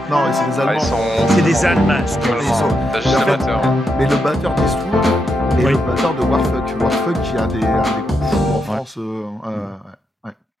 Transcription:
Already playing: E3 G3 C4 G4
0.12 E4
0.23 E3 G3 C4 E4 G4
0.36 E4
0.59 G4
0.82 G1 D3 G3 A#3 D4 G4, kick, downlifter
1.17 G1 G3 A#3 D4 G4
1.29 G2, snare, clap
1.52 G3 A#3 D4 G4, kick
1.64 F2
1.76 G2, kick
1.99 G3 A#3 D4 G4, kick
2.11 G1
2.23 snare, clap
2.46 G1
2.58 G3 A#3 D4 G4
2.70 C2 E3 G3 C4 E4 G4, kick, closed hi-hat
2.93 closed hi-hat
3.05 C2 G3 C4 E4 G4
3.17 snare, clap, closed hi-hat
3.40 C2 G3 C4 E4 G4, kick, closed hi-hat
3.63 C3, closed hi-hat
3.87 G3 C4 E4 G4, kick, closed hi-hat
3.99 C2
4.10 snare, clap, closed hi-hat
4.34 C2, kick, closed hi-hat
4.45 G3 C4 E4 G4
4.57 F1 F3 A3 C4 F4 G4, kick, closed hi-hat, tambourine
4.80 closed hi-hat, tambourine
4.92 F1 A3 C4 F4 A4
5.04 F2, snare, clap, closed hi-hat, tambourine
5.27 A3 C4 F4 G4, kick, closed hi-hat, tambourine
5.40 C2
5.51 F2, kick, closed hi-hat, tambourine
5.63 tambourine
5.74 A3 C4 F4 G4, kick, closed hi-hat, tambourine
5.87 F1
5.98 snare, clap, closed hi-hat, tambourine
6.21 C2, closed hi-hat, tambourine
6.33 A3 C4 F4 G4
6.45 F1 A3 C4 F4, kick, closed hi-hat, tambourine
6.68 closed hi-hat, tambourine
6.80 F1 A3 C4 F4 G4, closed hi-hat
6.92 snare, clap, closed hi-hat, tambourine
7.15 F1 A3 C4 F4 G4, kick, closed hi-hat, tambourine
7.27 tambourine
7.38 F2, kick, closed hi-hat, tambourine
7.50 closed hi-hat
7.62 A3 C4 F4 G4, kick, closed hi-hat, tambourine
7.74 F1
7.85 snare, clap, closed hi-hat, tambourine
8.09 D2, kick, open hi-hat, tambourine
8.20 A3 C4 F4 G4
8.32 G1 D3 G3 A#3 D4 G4, kick, crash, tambourine

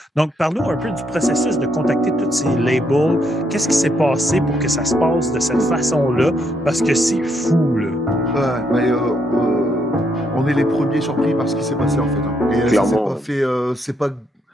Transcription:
0.59 B1
1.22 B3 D4 F#4
1.83 B3 D4 F#4
2.46 A1
3.07 C#4 E4 A4
3.69 C#4 E4 A4
4.29 D2
4.91 B3 F#4 A4
5.53 B3 F#4 A4
6.16 E2
6.79 B3 E4 A4
7.44 B3 E4 A4
8.07 B1
8.70 B3 D4 F#4
9.32 B3 D4 F#4
9.93 A1
10.56 C#4 E4 A4
11.17 C#4 E4 A4
11.79 D2
12.40 B3 F#4 A4

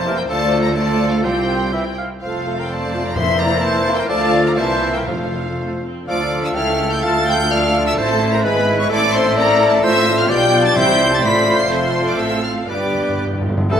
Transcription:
Already playing: F1 F2 A#3 E4 C5 A5
0.06 E3 G4 A#4
0.17 A#4 G5
0.28 D2 F3 A3 F4 A4 D5 A5
0.63 D5 A#5
0.74 F3 A3 F4 A4 D5 A5
1.11 A4 F5
1.22 C2 F3 C4 F4 G4 C5 G5
1.73 E3 C4 E4 G4 E5
1.98 F5
2.21 F1 F2 F3 A3 F4 A4 C5 F5
2.46 A3 F4
2.57 A#4 G5
2.68 A3 F4 C5 D5 A5
2.93 A3 F4
3.04 D5 A#5
3.14 F2 E3 A#3 E4 A#4 C5 E5 C6
3.38 A#3 E4 D5 A#5
3.62 C5 A5
3.87 A#3 E4
3.97 A#4 G5
4.07 D2 F3 A3 F4 A4 D5 F5 A5
4.44 D5 A#5
4.56 C2 E3 A#3 E4 A#4 C5 E5 A5
4.95 A#4 G5
5.06 F1 F2 F3 A3 F4 A4 C5 F5
5.58 A3
5.84 C4
6.07 D2 F3 A3 F4 A4 D5 F5 D6
6.21 A3 D4
6.32 F3 F4
6.44 A3 D4 E5 E6
6.55 C#2 A3 C#4 E4 E5 F5 G5 F6
6.68 A3 C#4
6.79 C#4 E4
6.90 A3 C#4 G5 G6
7.02 D2 F3 F4 F5 A5 A6
7.15 A3 D4
7.26 F3 F4 G5 G6
7.39 A3 D4
7.51 F3 F4 D5 F5 F6
7.63 A3 D4
7.75 F3 F4
7.86 A3 D4 E5 E6
7.97 A1 A2 A3 E4 A4 C5 E5 A5
8.09 C4 A4
8.21 A3 E4
8.32 C4 A4 A#4 A#5
8.43 G#1 G#2 G#3 E4 B4 B5
8.57 B3 G#4
8.68 G#3 E4
8.79 B3 G#4 C#5 C#6
8.90 A1 A2 A3 C4 E4 A4 D5 D6
9.03 A3 C4
9.14 C4 E4 C5 C6
9.27 A3 C4
9.36 C4 E4 A#4 D5 A#5
9.50 A3 C4
9.61 C4 E4
9.71 A3 C4 A4 A5
9.81 A1 A2 A3 F4 C5 E5 F5 E6
9.94 C4 A4
10.05 A3 F4
10.17 C4 A4 F5 F6
10.28 B1 B2 G3 B3 F4 D5 G5 G6
10.39 D4 G4
10.52 B3 F4
10.63 D4 G4 A5 A6
10.75 C2 C3 G3 E4 C5 E5 G5 G6
10.87 C4 G4
10.98 G3 E4
11.10 C4 G4 A5 A6
11.21 A1 A2 A3 F4 D5 F5 B5 B6
11.33 C4 A4
11.45 A3 F4
11.57 C4 A4 C6 C7
11.68 F1 F2 C4 A4 C5 C6
12.05 D5 D6
12.17 A1 A2 A4 E5 E6
12.43 F5 F6
12.68 G1 G2 G3 B3 D4 G4 B4 D5 D6
12.78 G2
12.85 G2
12.94 G2
13.02 G2
13.09 G2
13.18 G2
13.26 G2
13.33 G2
13.41 G2
13.49 G2
13.57 G2
13.70 C2 C3 E3 G3 E4 A4 E5 A5

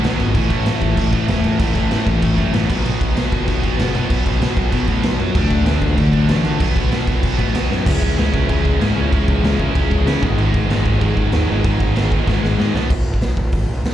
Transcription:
Already playing: B2 D#3 F#3 B3 D#4
0.03 B1 B2 F#3 B3, snare, crash
0.19 G#1 B2 F#3 B3, crash
0.34 A1 A2 E3 A3 C#4 E4, kick, crash
0.50 A2 E3 A3, kick, crash
0.65 A1 A2 E3 A3, snare, crash
0.81 A2 E3 A3, kick, crash
0.97 A1 A2 E3 A3, kick, crash
1.12 A2 E3 A3, kick, crash
1.28 E1 A2 E3 A3, snare, crash
1.43 A2 E3 A3, crash
1.59 A1 A2 E3 A3 C#4, kick, crash
1.63 E4
1.74 A1 A2 E3 A3, kick, crash
1.90 A2 E3 A3, snare, crash
2.06 A1 A2 E3 A3, kick, crash
2.22 A1 A2 E3 A3, kick, crash
2.38 F#2 A2 E3 A3, kick, crash
2.53 A1 A2 E3 A3, snare, crash
2.69 B1 B2 F#3 B3 D#4, kick, crash
2.84 B1 B2 F#3 B3, crash
3.00 B2 F#3 B3, kick, crash
3.15 B1 B2 F#3 B3, snare, crash
3.32 B2 F#3 B3, kick, crash
3.47 B1 B2 F#3 B3, kick, crash
3.62 B2 F#3 B3, kick, crash
3.77 F#1 B2 F#3 B3, snare, crash
3.93 B2 F#3 B3, crash
3.97 D#4
4.09 B1 B2 F#3 B3, kick, crash
4.24 B1 B2 F#3 B3, kick, crash
4.40 B2 F#3 B3, snare, crash
4.56 B1 B2 F#3 B3, kick, crash
4.72 B1 B2 F#3 B3, kick, crash
4.87 A2 B2 F#3 B3, kick, crash
5.03 B1 B2 F#3 B3, snare, crash
5.19 F#2 B2 F#3 B3, crash
5.35 D2 D3 F#3 A3 D4, kick, crash
5.50 D3 A3 D4, kick, crash
5.65 D2 D3 A3 D4, snare, crash
5.82 D3 A3 D4, kick, crash
5.96 D2 D3 A3 D4, kick, crash
6.13 D3 A3 D4, kick, crash
6.28 A1 D3 A3 D4, snare, crash
6.44 D3 A3 D4, crash
6.59 B1 B2 F#3 B3 D#4, kick, crash
6.75 B1 B2 F#3 B3, kick, crash
6.91 B2 F#3 B3, snare, crash
7.07 B1 B2 F#3 B3, kick, crash
7.22 B1 B2 F#3 B3, kick, crash
7.37 A2 B2 F#3 B3, kick, crash
7.53 B1 B2 F#3 B3, snare, crash
7.69 F#2 B2 F#3 B3, snare
7.85 C#2 C#3 G#3 C#4 E4, kick, crash
8.02 C#2, kick
8.17 C#2 C#3 G#3 C#4 E4, snare, crash
8.32 C#2 C#3 G#3 C#4 E4, kick
8.49 C#2 C#3 G#3 C#4 E4, kick, crash
8.65 C#2, kick
8.80 G#2 C#3 G#3 C#4 E4, snare, crash
8.97 C#2 C#3 G#3 C#4 E4
9.11 C#2 C#3 G#3 C#4 E4, kick, crash
9.28 C#2, kick
9.43 C#2 C#3 G#3 C#4 E4, snare, crash
9.58 C#3 G#3 C#4 E4, kick
9.75 C#2 C#3 G#3 C#4 E4, kick, crash
9.91 C#2, kick
10.05 C#3 G#3 C#4 E4, snare, crash
10.21 G#1 G#2 D#3 G#3 B3 D#4, kick
10.38 G#1 G#2 D#3 G#3 B3 D#4, crash
10.54 G#1, kick
10.68 G#1 G#2 D#3 G#3 B3 D#4, snare, crash
10.72 G#2
10.85 G#1 G#2 D#3 G#3 B3 D#4, kick
11.01 G#1 G#2 D#3 G#3 B3 D#4, kick, crash
11.15 G#1 G#2 D#3 G#3, kick
11.32 D#2 G#2 D#3 G#3 B3 D#4, snare, crash
11.47 G#1 G#2 D#3 G#3 B3 D#4
11.64 G#1 G#2 D#3 G#3 B3 D#4, kick, crash
11.80 G#1, kick
11.95 G#1 G#2 D#3 G#3 B3 D#4, snare, crash
12.11 G#2 D#3 G#3 B3 D#4, kick
12.27 G#1 G#2 D#3 G#3 B3 D#4, kick, snare
12.42 G#1 G#2 D#3 G#3, snare
12.58 G#2 D#3 G#3 B3 D#4, snare
12.74 B1 B2 D#3 F#3 B3 D#4, snare
12.90 B1, kick, crash
13.05 B1
13.14 kick
13.21 B1, snare, open hi-hat
13.37 B1, kick
13.52 G#1, kick, open hi-hat
13.68 B1
13.84 B1, snare, open hi-hat

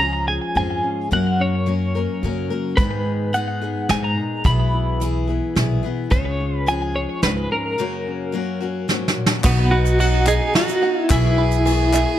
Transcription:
Already playing: C#2 C#4 F4
0.00 F3 G#3 C#4 F4 G#4 A#5
0.28 G#4 G#5
0.55 F2 G#2 G#3 C#4 F4 G#4 G#5
0.84 C#4
1.11 F#2 C#3 F#3 A#3 C#4 A#4 F#5
1.40 C#4 C#5
1.66 F#3 A#3 C#4 A#4
1.95 F#3 A#3 C#4 A#4
2.22 F#2 C#3 F#3 A#3 C#4 A#4
2.50 F#3 A#3 C#4 A#4
2.77 G#2 D#3 G#3 B3 D#4 G#4 B4, kick, closed hi-hat
3.05 D#4
3.33 G#3 B3 D#4 G#4 F#5, closed hi-hat
3.61 G#3 B3 D#4 G#4
3.89 G#2 G#3 B3 D#4 G#4 G#5, snare, closed hi-hat
4.04 A#5
4.17 A#2
4.44 B1 B2 E3 B3 E4 G#4 B5, kick, closed hi-hat
4.74 E4
5.00 E3 B3 E4 G#4, closed hi-hat
5.27 B3 E4 G#4
5.56 B1 A#2 E3 B3 E4 G#4, snare, closed hi-hat
5.83 B2 B3 E4 G#4
6.10 C#2 C#3 G#3 C#4 F4 G#4 C#5, kick, closed hi-hat
6.41 F4
6.57 B4
6.66 F3 G#3 C#4 F4 G#4 G#5, closed hi-hat
6.96 G#4 C#5
7.22 C#2 G#2 G#3 C#4 F4 G#4 B4, snare, closed hi-hat
7.52 C#4 A#4
7.78 F#2 C#3 F#3 A#3 C#4 F#4
8.07 C#4
8.32 F#3 A#3 C#4 F#4
8.60 F#3 A#3 C#4 F#4
8.88 G#2 F#3 A#3 C#4 F#4, snare
9.08 snare
9.17 A#2
9.26 snare
9.43 B1 B2 F#3 B3 D#4 F#4, kick, clap, crash, shaker
9.58 clap
9.71 F#4 B4
9.86 shaker
9.99 F#3 B3 D#4 F#4, ride
10.27 G#4 D#5, clap, shaker
10.54 F#3 B3 D#4 F#4, snare, ride
10.68 shaker
10.82 B3 D#4 F#4 F#5
11.00 E4
11.10 B1 B2 E3 B3 E4 G#4, kick, clap, ride, shaker
11.24 clap
11.38 B4
11.51 shaker
11.65 E3 B3 E4 G#4, ride
11.93 B3 E4 G#4 E5, clap, shaker

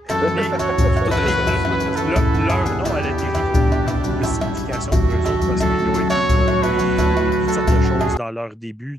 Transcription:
0.09 F#2 E3 A3 C#4 E4 F#4 A4 C#5 F#5, pandeiro, tamborim, maracas, surdo
0.28 E3 A3 C#4, pandeiro, maracas
0.42 E4 A4 C#5 F#5, pandeiro
0.59 E4 A4 C#5 F#5, pandeiro, tamborim, maracas, surdo
0.78 F#2 C#3 E3 A3 C#4, pandeiro, maracas, surdo
0.96 A4 C#5 F#5, pandeiro, tamborim, maracas
1.11 E4 A4 B4 C#5 F#5, pandeiro, tamborim, maracas, surdo
1.27 E3 A3 C#4 A4 C#5 F#5, pandeiro, maracas, surdo
1.46 F#2 E4 A4 C#5 F#5, pandeiro, tamborim, maracas, surdo
1.64 E3 A3 C#4 A4 C#5 F#5, pandeiro, tamborim, maracas
1.80 pandeiro, maracas
1.96 E4 A4 C#5 F#5, pandeiro, maracas
2.16 F#2 C#3 E3 A3 C#4, pandeiro, tamborim, maracas, surdo
2.33 F#2 A4 C#5 F#5, pandeiro, maracas
2.49 E4 G#4 A4 C#5 F#5, pandeiro, tamborim, maracas
2.65 B3 D4 G4 A4 C#5 F#5, pandeiro, maracas, surdo
2.84 E2 E3 E4 G4 B4 D5, pandeiro, tamborim, maracas, surdo
3.03 B3 D4 G4, pandeiro, maracas
3.18 E4 G4 B4 D5, pandeiro, maracas
3.34 E4 G4 B4 D5, pandeiro, tamborim, maracas, surdo
3.54 B1 B2 B3 D4 G4, pandeiro, maracas, surdo
3.71 G4 B4 D5, pandeiro, tamborim, maracas
3.86 D4 E4 G4 B4 D5, pandeiro, tamborim, maracas, surdo
4.02 G3 C#4 F#4 G4 B4 D5, pandeiro, maracas, surdo
4.22 A1 A2 E4 G4 A4 C#5 E5, pandeiro, tamborim, maracas, surdo
4.40 G3 C#4 A4 C#5 E5, pandeiro, tamborim, maracas
4.57 pandeiro
4.72 G4 A4 C#5 E5, pandeiro, maracas
4.92 A1 E3 G3 C#4 F#4, pandeiro, tamborim, maracas, surdo
5.08 E2 A4 C#5 E5, pandeiro, maracas
5.24 G4 A4 C#5 E5, pandeiro, tamborim, maracas
5.40 F#3 A3 C#4 A4 C#5 E5, pandeiro, maracas, surdo
5.60 D2 D3 D4 F#4 A4 C#5 F#5, pandeiro, tamborim, maracas, surdo
5.79 F#3 A3 C#4, pandeiro, maracas
5.93 D4 A4 C#5 F#5, pandeiro, maracas
6.10 D4 A4 C#5 F#5, pandeiro, tamborim, maracas, surdo
6.29 D2 A2 F#3 A3 C#4, pandeiro, maracas, surdo
6.47 A4 C#5 F#5, pandeiro, tamborim, maracas
6.62 D4 A4 B4 C#5 F#5, pandeiro, tamborim, maracas, surdo
6.78 F#3 A3 C#4 A4 C#5 F#5, pandeiro, maracas, surdo
6.97 D2 D3 D4 A4 C#5 F#5, pandeiro, tamborim, maracas, surdo
7.15 F#3 A3 A4 C#5 F#5, pandeiro, tamborim, maracas
7.32 pandeiro
7.47 D4 A4 C#5 F#5, pandeiro, maracas
7.67 D2 A2 F#3 A3 C#4, pandeiro, tamborim, maracas, surdo
7.84 F2 A4 C#5 F#5, pandeiro, maracas
7.99 D4 G#4 A4 C#5 F#5, pandeiro, tamborim, surdo

